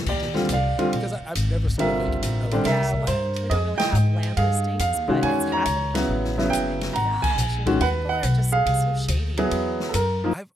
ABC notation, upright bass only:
X:1
M:4/4
L:1/8
Q:"Swing" 1/4=140
K:Fdor
V:1 name="Upright bass" clef=bass
E,,2 C,, z B,,, z A,,,2 | G,,,2 =A,,,2 C,,2 G,,2 | F,, z A,,2 G,,2 (3F,, E,, C,, | _F,,2 _D,,2 =A,,,2 _G,,,2 |
A,,, z B,,,2 E,,2 _C,,2 | C,,2 D,,2 =E,,2 ^F,,2 |]